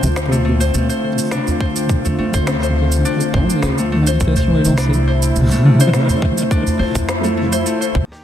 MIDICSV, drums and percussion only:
0, 0, Header, 1, 3, 480
1, 0, Start_track
1, 0, Key_signature, -1, "minor"
1, 0, Tempo, 576923
1, 1577, Time_signature, 4, 2, 24, 8
1, 6698, End_track
2, 0, Start_track
2, 0, Title_t, "Udu"
2, 1230, Note_on_c, 9, 64, 77
2, 1313, Note_off_c, 9, 64, 0
2, 1714, Note_on_c, 9, 64, 81
2, 1797, Note_off_c, 9, 64, 0
2, 2780, Note_on_c, 9, 64, 96
2, 2864, Note_off_c, 9, 64, 0
2, 3631, Note_on_c, 9, 64, 84
2, 3714, Note_off_c, 9, 64, 0
2, 5070, Note_on_c, 9, 64, 77
2, 5153, Note_off_c, 9, 64, 0
2, 5548, Note_on_c, 9, 64, 86
2, 5631, Note_off_c, 9, 64, 0
2, 6622, Note_on_c, 9, 64, 90
2, 6698, Note_off_c, 9, 64, 0
2, 6698, End_track
3, 0, Start_track
3, 0, Title_t, "Drums"
3, 28, Note_on_c, 9, 69, 58
3, 112, Note_off_c, 9, 69, 0
3, 136, Note_on_c, 9, 38, 97
3, 139, Note_on_c, 9, 69, 52
3, 219, Note_off_c, 9, 38, 0
3, 222, Note_off_c, 9, 69, 0
3, 272, Note_on_c, 9, 69, 32
3, 355, Note_off_c, 9, 69, 0
3, 507, Note_on_c, 9, 69, 59
3, 590, Note_off_c, 9, 69, 0
3, 619, Note_on_c, 9, 69, 55
3, 702, Note_off_c, 9, 69, 0
3, 746, Note_on_c, 9, 69, 32
3, 829, Note_off_c, 9, 69, 0
3, 986, Note_on_c, 9, 69, 59
3, 1069, Note_off_c, 9, 69, 0
3, 1093, Note_on_c, 9, 38, 91
3, 1096, Note_on_c, 9, 69, 48
3, 1177, Note_off_c, 9, 38, 0
3, 1180, Note_off_c, 9, 69, 0
3, 1225, Note_on_c, 9, 69, 32
3, 1308, Note_off_c, 9, 69, 0
3, 1335, Note_on_c, 9, 36, 95
3, 1419, Note_off_c, 9, 36, 0
3, 1465, Note_on_c, 9, 69, 59
3, 1548, Note_off_c, 9, 69, 0
3, 1576, Note_on_c, 9, 36, 114
3, 1576, Note_on_c, 9, 69, 52
3, 1659, Note_off_c, 9, 69, 0
3, 1660, Note_off_c, 9, 36, 0
3, 1705, Note_on_c, 9, 69, 29
3, 1789, Note_off_c, 9, 69, 0
3, 1946, Note_on_c, 9, 36, 101
3, 1946, Note_on_c, 9, 69, 62
3, 2030, Note_off_c, 9, 36, 0
3, 2030, Note_off_c, 9, 69, 0
3, 2056, Note_on_c, 9, 38, 98
3, 2059, Note_on_c, 9, 69, 51
3, 2139, Note_off_c, 9, 38, 0
3, 2142, Note_off_c, 9, 69, 0
3, 2191, Note_on_c, 9, 69, 29
3, 2274, Note_off_c, 9, 69, 0
3, 2429, Note_on_c, 9, 69, 66
3, 2512, Note_off_c, 9, 69, 0
3, 2541, Note_on_c, 9, 69, 57
3, 2624, Note_off_c, 9, 69, 0
3, 2668, Note_on_c, 9, 69, 32
3, 2751, Note_off_c, 9, 69, 0
3, 2779, Note_on_c, 9, 36, 103
3, 2862, Note_off_c, 9, 36, 0
3, 2910, Note_on_c, 9, 69, 63
3, 2993, Note_off_c, 9, 69, 0
3, 3016, Note_on_c, 9, 38, 94
3, 3019, Note_on_c, 9, 69, 49
3, 3099, Note_off_c, 9, 38, 0
3, 3102, Note_off_c, 9, 69, 0
3, 3146, Note_on_c, 9, 69, 31
3, 3229, Note_off_c, 9, 69, 0
3, 3386, Note_on_c, 9, 69, 66
3, 3469, Note_off_c, 9, 69, 0
3, 3497, Note_on_c, 9, 69, 56
3, 3500, Note_on_c, 9, 36, 114
3, 3581, Note_off_c, 9, 69, 0
3, 3584, Note_off_c, 9, 36, 0
3, 3628, Note_on_c, 9, 69, 34
3, 3711, Note_off_c, 9, 69, 0
3, 3868, Note_on_c, 9, 69, 63
3, 3951, Note_off_c, 9, 69, 0
3, 3974, Note_on_c, 9, 38, 90
3, 3977, Note_on_c, 9, 69, 56
3, 4057, Note_off_c, 9, 38, 0
3, 4060, Note_off_c, 9, 69, 0
3, 4104, Note_on_c, 9, 69, 34
3, 4187, Note_off_c, 9, 69, 0
3, 4347, Note_on_c, 9, 69, 67
3, 4430, Note_off_c, 9, 69, 0
3, 4459, Note_on_c, 9, 69, 57
3, 4542, Note_off_c, 9, 69, 0
3, 4586, Note_on_c, 9, 69, 34
3, 4670, Note_off_c, 9, 69, 0
3, 4828, Note_on_c, 9, 69, 64
3, 4911, Note_off_c, 9, 69, 0
3, 4938, Note_on_c, 9, 38, 85
3, 4941, Note_on_c, 9, 69, 48
3, 5021, Note_off_c, 9, 38, 0
3, 5024, Note_off_c, 9, 69, 0
3, 5069, Note_on_c, 9, 69, 33
3, 5152, Note_off_c, 9, 69, 0
3, 5177, Note_on_c, 9, 36, 97
3, 5260, Note_off_c, 9, 36, 0
3, 5306, Note_on_c, 9, 69, 65
3, 5389, Note_off_c, 9, 69, 0
3, 5417, Note_on_c, 9, 36, 118
3, 5421, Note_on_c, 9, 69, 54
3, 5500, Note_off_c, 9, 36, 0
3, 5504, Note_off_c, 9, 69, 0
3, 5548, Note_on_c, 9, 69, 30
3, 5631, Note_off_c, 9, 69, 0
3, 5786, Note_on_c, 9, 36, 106
3, 5787, Note_on_c, 9, 69, 65
3, 5869, Note_off_c, 9, 36, 0
3, 5870, Note_off_c, 9, 69, 0
3, 5896, Note_on_c, 9, 38, 91
3, 5899, Note_on_c, 9, 69, 51
3, 5979, Note_off_c, 9, 38, 0
3, 5982, Note_off_c, 9, 69, 0
3, 6023, Note_on_c, 9, 69, 33
3, 6106, Note_off_c, 9, 69, 0
3, 6263, Note_on_c, 9, 69, 68
3, 6346, Note_off_c, 9, 69, 0
3, 6376, Note_on_c, 9, 69, 59
3, 6459, Note_off_c, 9, 69, 0
3, 6507, Note_on_c, 9, 69, 34
3, 6590, Note_off_c, 9, 69, 0
3, 6615, Note_on_c, 9, 36, 100
3, 6698, Note_off_c, 9, 36, 0
3, 6698, End_track
0, 0, End_of_file